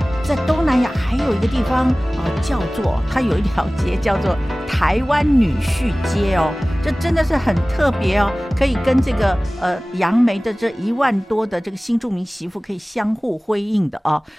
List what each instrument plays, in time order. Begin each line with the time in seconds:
Already playing: ambient pad G3 D4, analog synth pad E5 E6
0.01 upright piano F3 C4 E4 F4 A4 C5, ambient pad E4, kick
0.13 closed hi-hat
0.24 fingered electric bass F2, open hi-hat
0.37 upright piano F3 C4 E4 F4 A4 C5, closed hi-hat
0.48 upright piano F3 C4 E4 F4 A4 C5, kick, snare
0.56 ambient pad A4
0.60 fingered electric bass F2, closed hi-hat
0.71 upright piano F3 C4 E4 F4 A4 C5, open hi-hat
0.84 closed hi-hat
0.95 fingered electric bass F2, kick
1.08 closed hi-hat
1.19 upright piano F3 C4 E4 F4 A4 E5, snare, open hi-hat
1.31 fingered electric bass F2, closed hi-hat
1.42 kick, snare
1.55 upright piano F3 C4 E4 F4 A4 D5, closed hi-hat
1.66 fingered electric bass D2, upright piano C4 E4 F4 A4 C5, open hi-hat
1.79 closed hi-hat
1.90 upright piano D3 D4 E4 F#4 A4 C#5, kick
2.02 closed hi-hat
2.13 fingered electric bass D2, open hi-hat
2.20 ambient pad F#5
2.26 upright piano D3 D4 E4 F#4 A4 C#5, closed hi-hat
2.37 upright piano D3 D4 E4 F#4 A4 D5, ambient pad C#5, kick, snare
2.49 fingered electric bass D2, closed hi-hat
2.60 upright piano D3 D4 E4 F#4 A4 C#5, open hi-hat
2.73 closed hi-hat
2.84 fingered electric bass D2, kick
2.97 closed hi-hat
3.08 open hi-hat
3.20 fingered electric bass D2, closed hi-hat
3.31 kick, snare
3.44 closed hi-hat
3.55 fingered electric bass D2, ambient pad D4, open hi-hat
3.67 closed hi-hat
3.79 upright piano D3 B3 D4 F#4 A4 B4, ambient pad A5, kick
3.91 closed hi-hat
3.98 ambient pad B4, open hi-hat
4.02 fingered electric bass D2
4.15 upright piano D3 B3 D4 F#4 A4 B4, closed hi-hat
4.26 upright piano D3 B3 D4 F#4 A4 B4, kick, snare
4.38 fingered electric bass D2, closed hi-hat
4.49 upright piano D3 B3 D4 F#4 A4 B4, open hi-hat
4.62 closed hi-hat
4.73 fingered electric bass D2, kick
4.86 closed hi-hat
4.97 snare, open hi-hat
5.09 fingered electric bass D2, closed hi-hat
5.20 kick, snare
5.33 closed hi-hat
5.44 fingered electric bass E1, open hi-hat
5.56 ambient pad G3, closed hi-hat
5.68 upright piano E3 D4 E4 F#4 G4 B4, ambient pad F#5, kick
5.80 closed hi-hat
5.91 fingered electric bass E2, open hi-hat
6.04 upright piano E3 D4 E4 F#4 G4 B4, closed hi-hat
6.15 upright piano E3 D4 E4 F#4 G4 C#5, kick, snare
6.27 fingered electric bass E2, closed hi-hat
6.38 upright piano E3 D4 E4 F#4 G4 B4, open hi-hat
6.51 closed hi-hat
6.62 fingered electric bass E2, kick
6.75 closed hi-hat
6.86 open hi-hat
6.98 fingered electric bass E2, closed hi-hat
7.09 kick, snare
7.22 closed hi-hat
7.33 fingered electric bass F1, open hi-hat
7.46 closed hi-hat
7.56 upright piano F3 C4 E4 F4 A4 C5, ambient pad F4, kick
7.80 fingered electric bass F2, open hi-hat
7.93 upright piano F3 C4 E4 F4 A4 C5, closed hi-hat
8.01 upright piano F3 C4 E4 F4 A4 C5, ambient pad E5, kick, snare
8.16 fingered electric bass F2
8.27 upright piano F3 C4 E4 F4 A4 C5, open hi-hat
8.40 closed hi-hat
8.51 fingered electric bass F2, kick
8.64 closed hi-hat
8.75 upright piano F3 C4 E4 F4 A4 E5, snare
8.87 fingered electric bass F2
8.98 kick, snare
9.11 upright piano F3 C4 E4 F4 A4 D5
9.22 fingered electric bass D2, upright piano D4 E4 F#4 A4 C#5, ambient pad E4, kick
9.29 ambient pad C#5
9.60 ambient pad F#5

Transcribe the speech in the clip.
在东南亚还有一个地方哦，叫做它有一条街叫做台湾女婿街哦，这真的是很特别哦，可以跟这个呃杨梅的这一万多的这个新住民媳妇可以相互辉映的哦，